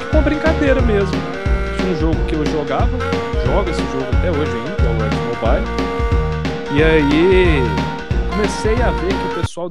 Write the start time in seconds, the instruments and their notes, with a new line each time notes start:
0.00 steel-string acoustic guitar F3 A#3 D4 A#4, tenor saxophone C#4, muted upright bass stroke, ride
0.12 upright bass C2, steel-string acoustic guitar F3 A#3 D4 A#4, kick, snare, ride
0.33 steel-string acoustic guitar F3 A#3 D4 A#4, muted upright bass stroke, ride
0.45 upright bass D2, steel-string acoustic guitar A#2 D3 F3 A#3 D4 A#4, snare, ride
0.67 steel-string acoustic guitar F3 A#3 D4 A#4, tenor saxophone A#3, muted upright bass stroke, kick, ride
0.79 upright bass D#2, steel-string acoustic guitar D#3 G3 A#3 D#4 G4, tenor saxophone F3, kick, ride
1.00 tenor saxophone D#3, steel-string acoustic guitar A#3 D#4, ride
1.13 steel-string acoustic guitar D#3 G3 A#3 D#4 G4, tenor saxophone F3, snare, ride
1.33 tenor saxophone G3, steel-string acoustic guitar A#3 D#4 G4, muted upright bass stroke, ride
1.46 upright bass A#1, steel-string acoustic guitar G3 A#3 D#4 G4, kick, ride
1.66 steel-string acoustic guitar A#3 D#4 G4, ride
1.79 steel-string acoustic guitar D#3 G3 A#3 D#4 G4, snare, ride
1.99 steel-string acoustic guitar A#3 D#4 G4, muted upright bass stroke, kick, ride
2.12 upright bass A#1, steel-string acoustic guitar A#2 D3 F3 A#3 D4 A#4, kick, ride
2.33 steel-string acoustic guitar F3 A#3 D4 A#4, ride
2.46 steel-string acoustic guitar A#2 D3 F3 A#3 D4 A#4, snare, ride
2.66 steel-string acoustic guitar F3 A#3 D4 A#4, muted upright bass stroke, ride
2.78 upright bass F2, steel-string acoustic guitar F3 A#3 D4 A#4, kick, ride
2.99 steel-string acoustic guitar F3 A#3 D4 A#4, tenor saxophone C#4, ride
3.12 steel-string acoustic guitar A#2 D3 F3 A#3 D4 A#4, tenor saxophone A#3, snare, ride
3.33 steel-string acoustic guitar F3 A#3 D4 A#4, tenor saxophone G#3, muted upright bass stroke, kick, ride
3.45 upright bass A#1, steel-string acoustic guitar A#2 D3 F3 A#3 D4 A#4, tenor saxophone C#4, kick, ride
3.66 steel-string acoustic guitar F3 A#3 D4 A#4, tenor saxophone C#4, ride
3.78 steel-string acoustic guitar A#2 D3 F3 A#3 D4 A#4, tenor saxophone A#3, snare, ride
3.99 steel-string acoustic guitar F3 A#3 D4 A#4, tenor saxophone G#3, muted upright bass stroke, ride
4.11 upright bass F2, steel-string acoustic guitar F3 A#3 D4 A#4, tenor saxophone C#4, kick, ride
4.32 steel-string acoustic guitar F3 A#3 D4 A#4, tenor saxophone C#4, ride
4.44 steel-string acoustic guitar A#2 D3 F3 A#3 D4 A#4, tenor saxophone A#3, ride
4.65 steel-string acoustic guitar F3 A#3 D4 A#4, tenor saxophone G#3, muted upright bass stroke, ride
4.77 upright bass D#2, steel-string acoustic guitar D#3 G3 A#3 D#4 G4, tenor saxophone C#4, kick, ride
4.98 steel-string acoustic guitar A#3 D#4 G4, tenor saxophone C#4, ride
5.11 steel-string acoustic guitar D#3 G3 A#3 D#4 G4, tenor saxophone A#3, snare, ride
5.32 tenor saxophone A#3, steel-string acoustic guitar A#3 D#4 G4, muted upright bass stroke, ride
5.44 upright bass A#1, steel-string acoustic guitar G3 A#3 D#4 G4, tenor saxophone C#4, kick, ride
5.65 tenor saxophone A#3, steel-string acoustic guitar A#3 D#4 G4, ride
5.77 steel-string acoustic guitar D#3 G3 A#3 D#4 G4, snare, ride
5.97 steel-string acoustic guitar A#3 D#4 G4, muted upright bass stroke, kick, ride
6.10 upright bass D#2, steel-string acoustic guitar D#3 G3 A#3 D#4 G4, kick, ride
6.31 steel-string acoustic guitar A#3 D#4 G4, ride
6.45 steel-string acoustic guitar D#3 G3 A#3 D#4 G4, snare, ride
6.64 steel-string acoustic guitar A#3 D#4 G4, tenor saxophone A#4, muted upright bass stroke, ride
6.77 upright bass A#1, steel-string acoustic guitar G3 A#3 D#4 G4, tenor saxophone F4, kick, ride
6.89 tenor saxophone A#4
6.98 steel-string acoustic guitar A#3 D#4 G4, tenor saxophone A#4, ride
7.11 steel-string acoustic guitar D#3 G3 A#3 D#4 G4, tenor saxophone F4, snare, ride
7.22 tenor saxophone A#4
7.32 steel-string acoustic guitar A#3 D#4 G4, tenor saxophone A#4, muted upright bass stroke, kick, ride
7.44 upright bass D#2, steel-string acoustic guitar D#3 G3 A#3 D#4 G4, tenor saxophone F4, kick, ride
7.56 tenor saxophone A#4
7.64 steel-string acoustic guitar A#3 D#4 G4, tenor saxophone A#4, ride
7.77 steel-string acoustic guitar D#3 G3 A#3 D#4 G4, snare, ride
7.98 steel-string acoustic guitar A#3 D#4 G4, muted upright bass stroke, ride
8.10 upright bass A#1, steel-string acoustic guitar G3 A#3 D#4 G4, kick, snare, ride
8.31 steel-string acoustic guitar D#4 G4, tenor saxophone F4, ride
8.43 steel-string acoustic guitar D#3 G3 A#3 D#4 G4, tenor saxophone A#4, snare, ride
8.64 steel-string acoustic guitar A#3 D#4 G4, tenor saxophone F4, muted upright bass stroke, kick, ride
8.76 upright bass A#1, steel-string acoustic guitar A#2 D3 F3 A#3 D4 A#4, tenor saxophone A#4, kick, ride
8.97 steel-string acoustic guitar F3 A#3 D4 A#4, tenor saxophone F4, ride
9.10 steel-string acoustic guitar A#2 D3 F3 A#3 D4 A#4, tenor saxophone A#4, snare, ride
9.31 steel-string acoustic guitar F3 A#3 D4 A#4, tenor saxophone A#4, muted upright bass stroke, ride
9.43 steel-string acoustic guitar F3